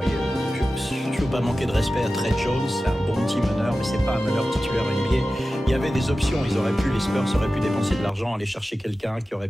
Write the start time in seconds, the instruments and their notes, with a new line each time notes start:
Already playing: french horn section A#2 E3 G3 C4 G4, grand piano C3 E3 G3 A#3 D4, string section G4 G5, alto saxophone A#4
0.06 fingered electric bass C2, kick, snare, closed hi-hat, high conga
0.20 fingered electric bass C2
0.33 grand piano C3 E3 G3 A#3 D4, fingered electric bass C3, open hi-hat
0.48 closed hi-hat
0.62 fingered electric bass C2, kick, closed hi-hat, muted conga
0.90 fingered electric bass C3, open hi-hat
1.03 grand piano C3 E3 G3 A#3 D4, closed hi-hat
1.17 fingered electric bass C3, kick, snare, closed hi-hat, high conga
1.31 grand piano C3 E3 G3 A#3 E4
1.46 fingered electric bass F1, open hi-hat, high conga
1.60 closed hi-hat, high conga
1.73 fingered electric bass G1, grand piano A#2 F3 G3 A3 D4, french horn section F3 D4, string section A#4 A#5, kick, closed hi-hat
2.03 fingered electric bass G2, open hi-hat, muted conga
2.15 grand piano A#2 F3 G3 A3 C4, closed hi-hat
2.31 fingered electric bass G1, alto saxophone A#4, kick, snare, closed hi-hat, high conga
2.45 fingered electric bass G1
2.58 fingered electric bass G2, grand piano A#2 F3 G3 A#3 D4, open hi-hat
2.72 closed hi-hat
2.87 fingered electric bass G1, alto saxophone A#4, kick, closed hi-hat, muted conga
3.14 fingered electric bass G2, alto saxophone D5, open hi-hat, low conga
3.27 grand piano A#2 F3 G3 A3 D4, closed hi-hat
3.42 fingered electric bass G2, kick, snare, closed hi-hat, high conga
3.55 grand piano A#2 F3 G3 A3 D4
3.69 fingered electric bass C2, grand piano C3 D#3 G3 A#3 D4, french horn section E3 C4, alto saxophone C5, string section C5 C6, open hi-hat, high conga
3.76 grand piano E3
3.85 closed hi-hat, high conga
3.99 kick, closed hi-hat
4.27 fingered electric bass C3, alto saxophone A#4, open hi-hat, muted conga
4.40 grand piano C3 E3 G3 A#3 D4, closed hi-hat
4.55 fingered electric bass C2, kick, snare, closed hi-hat, high conga
4.69 fingered electric bass C2
4.82 grand piano C3 E3 G3 A#3 D4, fingered electric bass C3, open hi-hat
4.96 closed hi-hat
5.11 fingered electric bass C2, kick, closed hi-hat, muted conga
5.38 fingered electric bass C3, open hi-hat
5.51 grand piano C3 E3 G3 A#3 D4, closed hi-hat
5.67 fingered electric bass C3, kick, high tom, high conga
5.80 grand piano C3 E3 G3 A#3 D4
5.95 fingered electric bass F1, mid tom, high conga
6.09 floor tom, high conga
6.22 fingered electric bass G1, grand piano A#2 F3 G3 A3 D4, french horn section A#2 F3 G3 D4 G4, alto saxophone G3, kick, crash, muted conga
6.50 fingered electric bass G2, open hi-hat, muted conga
6.78 fingered electric bass G1, kick, snare, closed hi-hat, high conga
7.05 fingered electric bass G2, grand piano A#2 F3 G3 A3 D4, open hi-hat, low conga
7.34 fingered electric bass G1, alto saxophone D4, kick, closed hi-hat, muted conga
7.61 fingered electric bass G2, grand piano A#2 F3 G3 A3 D4, open hi-hat, low conga
7.75 grand piano A#2 F3 G3 A3 D4
7.90 fingered electric bass A#1, alto saxophone C4, kick, snare, closed hi-hat, high conga
8.03 grand piano A#2 F3 G3 A3 D4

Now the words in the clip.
A- Je ne veux pas manquer de respect à Trey Jones, c'est un bon petit meneur, mais c'est pas un meneur titulaire NBA. Il y avait des options. Ils auraient pu, les Spurs auraient pu dépenser de l'argent, aller chercher quelqu'un qui aurait